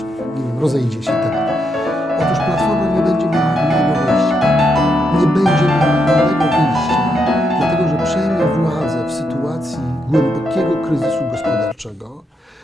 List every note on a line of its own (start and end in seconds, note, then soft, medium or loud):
0.00 0.16 A2 medium
0.00 0.88 A4 medium
0.19 0.62 A3 soft
0.19 0.62 C4 soft
0.19 0.62 E4 soft
0.66 1.05 A3 soft
0.66 1.05 C4 soft
0.66 1.05 E4 soft
1.07 1.46 A1 medium
1.07 1.47 A2 medium
1.07 1.32 C#5 medium
1.07 1.33 E5 loud
1.32 1.47 D5 medium
1.32 1.47 F#5 medium
1.48 1.83 E3 medium
1.48 1.83 C#4 medium
1.48 1.83 E4 medium
1.48 1.72 C#5 medium
1.48 1.74 E5 medium
1.74 1.86 A4 medium
1.74 1.86 C#5 loud
1.85 2.19 E3 medium
1.85 2.19 C#4 medium
1.85 2.19 E4 medium
1.85 2.09 B4 medium
1.85 2.10 D5 medium
2.09 2.22 C#5 medium
2.09 2.22 E5 medium
2.21 2.57 C#1 medium
2.21 2.57 C#2 medium
2.21 2.38 D5 loud
2.21 2.39 F#5 loud
2.40 2.58 E5 medium
2.40 2.59 G#5 loud
2.58 2.93 E3 medium
2.58 2.93 A3 medium
2.58 2.93 E4 medium
2.58 3.30 E5 medium
2.58 3.32 A5 loud
2.96 3.29 E3 medium
2.96 3.30 A3 medium
2.96 3.30 E4 medium
3.33 3.70 B0 medium
3.33 3.70 B1 medium
3.33 3.56 D5 medium
3.33 3.57 F#5 loud
3.56 3.69 E5 medium
3.56 3.70 G#5 loud
3.70 4.04 F#3 medium
3.70 4.05 B3 medium
3.70 4.05 D4 medium
3.70 3.93 D5 medium
3.70 3.95 F#5 loud
3.95 4.07 B4 medium
3.95 4.07 D5 loud
4.08 4.39 F#3 medium
4.08 4.39 B3 medium
4.08 4.39 D4 medium
4.08 4.29 C#5 medium
4.08 4.31 E5 loud
4.31 4.41 D5 medium
4.31 4.42 F#5 loud
4.41 4.76 D1 medium
4.41 4.76 D2 loud
4.41 4.58 E5 loud
4.41 4.58 G#5 loud
4.59 4.75 F#5 loud
4.59 4.77 A5 loud
4.76 5.10 F#3 medium
4.76 5.10 B3 medium
4.76 5.10 D4 medium
4.76 5.43 F#5 loud
4.76 5.47 B5 loud
5.14 5.44 F#3 medium
5.14 5.44 B3 medium
5.14 5.45 D4 medium
5.46 5.81 D1 medium
5.46 5.81 D2 loud
5.46 5.69 D5 loud
5.46 5.69 G5 loud
5.68 5.81 F5 medium
5.68 5.81 A5 loud
5.81 6.15 F3 medium
5.81 6.15 B3 medium
5.81 6.15 D4 medium
5.81 6.05 E5 medium
5.81 6.06 G5 loud
6.07 6.18 C5 medium
6.07 6.19 E5 loud
6.18 6.50 F3 medium
6.18 6.50 B3 medium
6.18 6.50 D4 medium
6.18 6.40 D5 medium
6.18 6.41 F5 loud
6.40 6.52 E5 medium
6.40 6.52 G5 loud
6.52 6.89 D#1 medium
6.52 6.89 D#2 medium
6.52 6.75 F#5 loud
6.52 6.76 A5 loud
6.75 6.88 G#5 medium
6.75 6.89 B5 loud
6.89 7.24 F#3 medium
6.89 7.24 B3 medium
6.89 7.24 F#4 medium
6.89 7.14 F#5 medium
6.89 7.15 A5 loud
7.15 7.27 D#5 medium
7.15 7.27 F#5 loud
7.26 7.59 F#3 medium
7.26 7.59 B3 medium
7.26 7.59 F#4 medium
7.26 7.49 E5 medium
7.26 7.50 G#5 loud
7.50 7.62 F#5 medium
7.50 7.62 A5 loud
7.61 7.99 E1 medium
7.61 7.99 E2 medium
7.61 7.97 E5 loud
7.61 7.99 G#5 loud
7.99 8.36 G#3 medium
7.99 8.36 B3 medium
7.99 8.36 E4 medium
7.99 8.28 B4 medium
7.99 8.29 E5 loud
8.29 8.40 D5 medium
8.40 8.80 F1 medium
8.40 8.80 F2 medium
8.40 8.77 A3 soft
8.40 8.69 A4 medium
8.40 8.70 C5 medium
8.70 8.81 D5 medium
8.81 9.14 E3 medium
8.81 9.18 B3 soft
8.81 9.18 E4 medium
8.81 9.90 B4 medium
8.81 9.93 E5 loud
9.28 9.59 B2 medium
9.73 10.02 E2 medium
10.14 10.57 A2 medium
10.14 10.45 A4 medium
10.14 10.47 C5 medium
10.46 10.58 E5 medium
10.57 11.40 E3 soft
10.57 11.40 C4 soft
10.57 11.40 E4 medium
10.57 10.99 A4 medium
10.57 11.02 C5 medium
11.02 11.32 C5 medium
11.02 11.33 E5 medium
11.34 11.44 F5 medium
11.44 11.72 G#2 medium
11.44 11.72 B4 medium
11.44 11.72 E5 loud